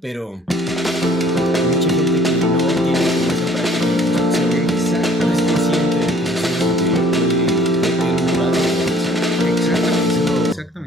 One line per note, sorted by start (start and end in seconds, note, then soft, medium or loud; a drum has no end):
0.48 0.99 F3 medium
0.48 1.00 C4 medium
0.48 1.01 E4 medium
0.48 kick loud
0.48 ride medium
0.53 1.02 G4 medium
0.59 ride soft
0.67 kick medium
0.67 snare soft
0.67 ride medium
0.76 snare soft
0.85 snare loud
0.85 open hi-hat medium
0.94 snare soft
1.02 1.15 F3 medium
1.02 1.15 C4 medium
1.02 1.15 E4 medium
1.02 1.16 A4 medium
1.02 ride medium
1.21 ride medium
1.29 ride soft
1.35 1.87 F3 medium
1.35 1.87 C4 medium
1.35 1.88 E4 medium
1.35 kick medium
1.35 ride medium
1.40 1.89 G4 medium
1.54 snare loud
1.54 ride medium
1.73 ride medium
1.88 2.39 F3 medium
1.88 2.40 C4 medium
1.88 2.41 E4 medium
1.88 kick loud
1.88 ride medium
1.92 2.41 G4 medium
1.98 ride soft
2.07 ride medium
2.17 ride soft
2.25 snare loud
2.25 ride medium
2.41 2.54 F3 medium
2.41 2.54 C4 medium
2.41 2.55 E4 medium
2.41 2.55 A4 medium
2.41 ride medium
2.59 ride medium
2.68 snare medium
2.75 3.26 F3 medium
2.75 3.27 C4 medium
2.75 3.28 E4 medium
2.75 kick loud
2.75 ride medium
2.80 3.29 G4 medium
2.94 snare medium
2.94 open hi-hat medium
2.99 snare medium
2.99 open hi-hat medium
3.03 snare medium
3.03 open hi-hat medium
3.07 snare medium
3.07 open hi-hat medium
3.12 ride medium
3.21 snare soft
3.27 3.79 F3 medium
3.27 3.79 A#3 medium
3.27 3.80 D4 medium
3.27 kick loud
3.27 ride medium
3.32 3.81 A4 medium
3.38 ride soft
3.47 kick medium
3.47 snare soft
3.47 ride medium
3.55 snare soft
3.64 snare loud
3.64 open hi-hat medium
3.73 snare medium
3.81 3.94 F3 medium
3.81 3.94 A#3 medium
3.81 3.94 D4 medium
3.81 3.95 A#4 loud
3.81 ride medium
3.99 ride medium
4.07 ride soft
4.14 4.66 F3 medium
4.14 4.67 A#3 medium
4.14 4.67 D4 medium
4.14 kick loud
4.14 ride medium
4.19 4.68 A4 medium
4.34 snare loud
4.34 ride medium
4.51 ride medium
4.67 5.18 F3 medium
4.67 5.19 A#3 medium
4.67 5.20 D4 medium
4.67 kick loud
4.67 ride medium
4.71 5.20 A4 medium
4.77 ride soft
4.86 ride medium
4.95 ride soft
5.03 snare loud
5.03 ride medium
5.20 5.33 F3 medium
5.20 5.33 A#3 medium
5.20 5.34 D4 medium
5.20 5.34 A#4 medium
5.20 ride medium
5.38 ride medium
5.47 snare medium
5.54 6.05 F3 medium
5.54 6.06 A#3 medium
5.54 6.07 D4 medium
5.54 kick loud
5.54 ride medium
5.58 6.07 A4 medium
5.73 snare loud
5.73 ride medium
5.92 ride medium
6.00 snare soft
6.06 6.57 F3 medium
6.06 6.58 C4 medium
6.06 6.59 E4 medium
6.06 kick loud
6.06 ride medium
6.11 6.60 G4 medium
6.17 ride soft
6.26 kick medium
6.26 snare soft
6.26 ride medium
6.35 snare soft
6.43 snare loud
6.43 open hi-hat medium
6.52 snare medium
6.59 6.73 F3 medium
6.59 6.73 C4 medium
6.59 6.73 E4 medium
6.59 6.74 A4 medium
6.59 ride medium
6.78 ride medium
6.86 ride soft
6.93 7.44 F3 medium
6.93 7.45 C4 medium
6.93 7.46 E4 medium
6.93 kick loud
6.93 ride medium
6.98 7.47 G4 medium
7.13 snare loud
7.13 ride medium
7.30 ride medium
7.46 7.97 F3 medium
7.46 7.98 C4 medium
7.46 7.99 E4 medium
7.46 kick loud
7.46 ride medium
7.50 7.99 G4 medium
7.57 ride soft
7.66 ride medium
7.74 ride soft
7.83 snare loud
7.83 ride medium
7.99 8.12 F3 medium
7.99 8.12 C4 medium
7.99 8.13 E4 medium
7.99 8.13 A4 medium
7.99 ride medium
8.18 ride medium
8.27 snare medium
8.33 8.84 F3 medium
8.33 8.85 C4 medium
8.33 8.86 E4 medium
8.33 kick medium
8.33 ride medium
8.37 8.87 G4 medium
8.53 snare medium
8.53 open hi-hat medium
8.57 snare medium
8.57 open hi-hat medium
8.61 snare medium
8.61 open hi-hat medium
8.65 snare medium
8.65 open hi-hat medium
8.70 ride medium
8.79 snare soft
8.85 9.36 F3 medium
8.85 9.37 A#3 medium
8.85 9.38 D4 medium
8.85 kick loud
8.85 ride medium
8.90 9.39 A4 medium
8.96 ride soft
9.04 kick medium
9.04 snare soft
9.04 ride medium
9.14 snare soft
9.22 snare loud
9.22 open hi-hat medium
9.30 snare soft
9.38 9.52 F3 medium
9.38 9.52 A#3 medium
9.38 9.52 D4 medium
9.38 9.53 A#4 medium
9.38 ride medium
9.57 ride medium
9.66 ride soft
9.72 10.24 F3 medium
9.72 10.24 A#3 medium
9.72 10.25 D4 medium
9.72 kick medium
9.72 snare loud
9.72 open hi-hat medium
9.77 10.26 A4 medium
9.83 snare medium
9.83 open hi-hat medium
9.92 snare loud
9.92 open hi-hat medium
10.10 ride medium
10.25 10.52 F3 medium
10.25 10.52 A#3 medium
10.25 10.52 D4 medium
10.25 kick loud
10.25 ride medium
10.30 10.52 A4 medium
10.36 ride soft
10.45 ride medium